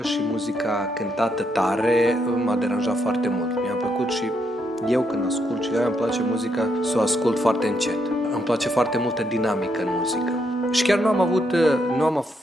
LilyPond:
\new Staff \with { instrumentName = "Grand piano" } { \time 4/4 \key d \major \tempo 4 = 119 d'8 d'8 d''8 a''8 d''8 a'8 e'8 a''8 | b8 b8 b'8 d''8 b8 b8 b'8 g''8 | a'8 fis'8 e'8 e''8 cis'8 cis'8 a'8 cis''8 | b8 b8 a'8 d''8 a'8 d'8 b'8 d'8 |
d'8 d'8 d''8 a''8 d''8 a'8 e'8 a''8 | b8 b8 b'8 d''8 b8 b8 b'8 g''8 | }